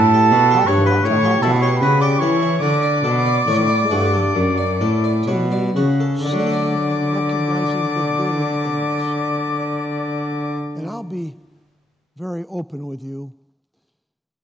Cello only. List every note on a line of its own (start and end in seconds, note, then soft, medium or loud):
0.00 0.33 A2 medium
0.32 0.68 B2 medium
0.68 1.04 G2 medium
1.05 1.42 A2 medium
1.43 1.83 B2 medium
1.82 2.21 C#3 medium
2.22 2.61 E3 medium
2.63 3.04 D3 medium
3.05 3.47 B2 medium
3.49 3.91 A2 medium
3.93 4.36 G2 soft
4.37 4.84 F#2 medium
4.82 5.28 A2 soft
5.29 5.76 B2 medium
5.77 6.24 C#3 soft
6.25 10.56 D3 medium